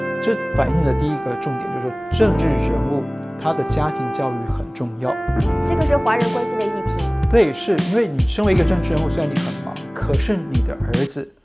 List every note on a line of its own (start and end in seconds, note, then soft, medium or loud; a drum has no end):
0.00 2.18 A2 medium
0.00 2.20 D3 medium
0.00 2.21 G3 medium
0.00 2.23 C4 soft
0.00 2.24 F4 medium
0.00 0.69 C5 loud
0.54 0.66 A1 medium
0.68 1.02 C2 medium
0.68 1.10 A4 loud
1.08 1.89 G4 loud
1.87 2.27 F4 medium
2.12 2.23 E1 medium
2.21 5.35 A2 medium
2.21 5.36 D3 medium
2.26 2.82 A1 loud
2.26 5.38 G3 medium
2.26 3.04 A4 medium
2.30 5.39 C4 medium
2.30 2.37 D#4 medium
2.40 5.44 E5 medium
3.44 3.80 G4 medium
3.70 3.81 A1 medium
3.84 4.58 G4 loud
4.48 4.60 G1 medium
5.05 5.45 F4 medium
5.28 5.39 C2 medium
5.36 8.50 A2 medium
5.36 8.51 D3 medium
5.40 5.97 F1 medium
5.40 8.53 G3 medium
5.40 7.02 A4 loud
5.40 kick medium
5.40 closed hi-hat medium
5.45 8.55 C4 soft
5.45 8.56 F4 medium
5.81 kick medium
5.81 closed hi-hat medium
6.06 closed hi-hat soft
6.20 snare loud
6.20 closed hi-hat medium
6.61 closed hi-hat medium
6.86 6.97 A1 medium
6.99 7.34 C2 medium
6.99 7.39 G4 medium
6.99 closed hi-hat medium
7.23 kick loud
7.39 8.14 F4 medium
7.39 closed hi-hat medium
7.78 snare loud
7.78 closed hi-hat medium
8.19 kick medium
8.19 closed hi-hat medium
8.44 8.56 E1 medium
8.44 closed hi-hat soft
8.52 11.07 A2 medium
8.52 11.07 D3 medium
8.52 kick medium
8.57 9.13 A1 loud
8.57 11.07 G3 medium
8.57 closed hi-hat medium
8.62 11.07 C4 medium
8.62 11.07 E4 medium
8.97 closed hi-hat medium
9.22 closed hi-hat soft
9.36 snare loud
9.36 closed hi-hat medium
9.76 closed hi-hat medium
10.02 10.13 A1 medium
10.13 kick medium
10.13 closed hi-hat medium
10.54 kick medium
10.54 closed hi-hat medium
10.80 10.92 G1 medium
10.93 snare loud
10.93 closed hi-hat medium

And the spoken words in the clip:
这反映的第一个重点就是说，政治人物他的家庭教育很重要。这个是华人关心的议题。对，是因为你身为一个政治人物，虽然你很忙，可是你的儿子